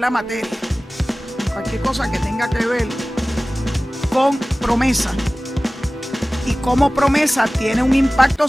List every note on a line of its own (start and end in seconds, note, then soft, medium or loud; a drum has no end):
0.00 swell medium
0.43 snare soft
0.52 snare medium
0.62 snare medium
0.70 0.80 A1 loud
0.70 1.35 C4 loud
0.70 1.35 E4 medium
0.70 1.35 G4 medium
0.70 1.35 B4 loud
0.70 kick loud
0.70 closed hi-hat medium
0.90 open hi-hat medium
1.00 kick loud
1.09 snare loud
1.09 closed hi-hat medium
1.28 closed hi-hat medium
1.38 2.21 C4 medium
1.38 2.20 E4 medium
1.38 2.21 G4 medium
1.38 2.21 B4 medium
1.38 snare soft
1.47 1.70 E5 medium
1.47 kick loud
1.47 closed hi-hat medium
1.65 2.21 A1 loud
1.65 snare soft
1.65 closed hi-hat medium
1.85 snare loud
1.85 closed hi-hat medium
1.95 snare soft
2.04 2.57 A5 medium
2.04 closed hi-hat medium
2.13 snare soft
2.22 2.32 A1 loud
2.22 2.87 C4 medium
2.22 2.87 E4 medium
2.22 2.87 G4 medium
2.22 2.87 B4 loud
2.22 kick loud
2.22 closed hi-hat medium
2.32 closed hi-hat soft
2.42 closed hi-hat medium
2.52 kick medium
2.60 snare loud
2.60 closed hi-hat medium
2.79 kick medium
2.79 closed hi-hat medium
2.89 3.73 C4 medium
2.89 3.73 E4 medium
2.89 3.73 G4 medium
2.89 3.72 B4 medium
2.89 snare soft
2.98 snare soft
2.98 closed hi-hat medium
3.17 3.38 D2 medium
3.17 snare medium
3.17 closed hi-hat medium
3.22 snare loud
3.22 closed hi-hat medium
3.27 snare loud
3.27 closed hi-hat medium
3.37 3.48 E1 medium
3.37 snare loud
3.37 closed hi-hat medium
3.47 3.73 A1 medium
3.47 closed hi-hat soft
3.55 closed hi-hat medium
3.66 snare soft
3.74 3.84 A1 loud
3.74 4.39 C4 loud
3.74 4.39 E4 medium
3.74 4.39 G4 medium
3.74 4.39 B4 loud
3.74 kick loud
3.74 closed hi-hat medium
3.93 open hi-hat medium
4.03 kick loud
4.12 snare loud
4.12 closed hi-hat medium
4.32 closed hi-hat medium
4.41 5.24 C4 medium
4.41 5.24 E4 medium
4.41 5.24 G4 medium
4.41 5.25 B4 medium
4.41 snare soft
4.51 kick loud
4.51 closed hi-hat medium
4.61 snare soft
4.70 5.25 A1 loud
4.70 snare loud
4.70 closed hi-hat medium
4.89 closed hi-hat medium
4.99 snare soft
5.08 closed hi-hat medium
5.18 snare soft
5.26 5.36 A1 loud
5.26 5.91 C4 medium
5.26 5.91 E4 medium
5.26 5.91 G4 medium
5.26 5.91 B4 loud
5.26 kick loud
5.26 closed hi-hat medium
5.37 closed hi-hat soft
5.45 closed hi-hat medium
5.57 kick loud
5.64 snare loud
5.64 closed hi-hat medium
5.83 kick loud
5.83 closed hi-hat medium
5.94 6.20 C4 medium
5.94 6.20 E4 medium
5.94 6.20 G4 medium
5.94 6.20 B4 medium
6.03 closed hi-hat medium
6.13 snare soft
6.21 6.42 D2 medium
6.21 6.76 C4 loud
6.21 6.76 E4 medium
6.21 6.76 G4 medium
6.21 6.76 B4 loud
6.21 snare loud
6.21 closed hi-hat medium
6.32 snare loud
6.32 closed hi-hat medium
6.41 6.52 E1 medium
6.41 open hi-hat medium
6.50 6.77 A1 medium
6.50 kick loud
6.50 closed hi-hat medium
6.69 open hi-hat medium
6.78 6.87 A1 loud
6.78 7.43 C4 loud
6.78 7.43 E4 medium
6.78 7.43 G4 medium
6.78 7.43 B4 loud
6.78 kick loud
6.78 closed hi-hat medium
6.97 open hi-hat medium
7.07 kick loud
7.16 snare loud
7.16 closed hi-hat medium
7.34 closed hi-hat medium
7.45 8.28 C4 medium
7.45 8.28 E4 medium
7.45 8.28 G4 medium
7.45 8.28 B4 medium
7.45 snare soft
7.55 7.78 E5 medium
7.55 kick loud
7.55 closed hi-hat medium
7.73 8.29 A1 loud
7.73 snare soft
7.73 closed hi-hat medium
7.91 8.15 E5 loud
7.91 snare loud
7.91 closed hi-hat medium
8.03 snare soft
8.11 closed hi-hat medium
8.21 snare soft
8.30 8.36 A1 loud
8.30 8.36 C4 loud
8.30 8.36 E4 medium
8.30 8.36 G4 medium
8.30 8.36 B4 loud
8.30 kick loud
8.30 closed hi-hat medium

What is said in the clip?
la materia, en cualquier cosa que tenga que ver con promesa y cómo promesa tiene un impacto